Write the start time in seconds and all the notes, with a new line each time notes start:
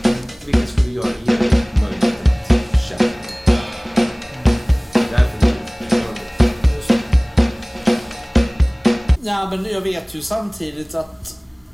0.04 snare, closed hi-hat, tambourine
0.16 closed hi-hat
0.28 closed hi-hat, tambourine
0.41 closed hi-hat
0.53 kick, snare, closed hi-hat, tambourine
0.78 kick, closed hi-hat, tambourine
1.02 snare, tambourine
1.26 snare, tambourine
1.41 snare
1.50 kick, snare, ride, tambourine
1.76 kick, ride, tambourine
1.91 snare
2.01 snare, ride, tambourine
2.25 kick, ride, tambourine
2.50 kick, snare, ride, tambourine
2.74 kick, ride, tambourine
2.98 snare, ride, tambourine
3.23 ride, tambourine
3.46 kick, snare, crash, tambourine
3.72 ride, tambourine
3.85 snare
3.96 snare, ride, tambourine
4.09 ride
4.22 ride, tambourine
4.34 ride
4.46 kick, snare, ride, tambourine
4.69 kick, ride, tambourine
4.93 snare, ride, tambourine
5.17 kick, ride, tambourine
5.40 kick, snare, ride, tambourine
5.67 ride, tambourine
5.80 snare
5.90 snare, ride, tambourine
6.03 ride
6.15 ride, tambourine
6.28 ride
6.39 kick, snare, ride, tambourine
6.64 kick, ride, tambourine
6.88 snare, ride, tambourine
7.12 kick, ride, tambourine
7.37 kick, snare, ride, tambourine
7.62 ride, tambourine
7.75 snare
7.86 snare, ride, tambourine
7.99 ride
8.11 ride, tambourine
8.23 ride
8.35 kick, snare, ride, tambourine
8.60 kick, ride, tambourine
8.85 snare, ride, tambourine
9.08 kick, ride, tambourine